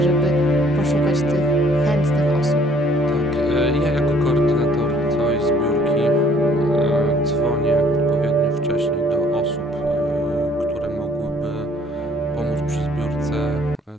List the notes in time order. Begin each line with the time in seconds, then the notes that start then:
Already playing: D2 D3 F4 C5 D5
2.78 G#4
10.39 D2 D3
11.85 C5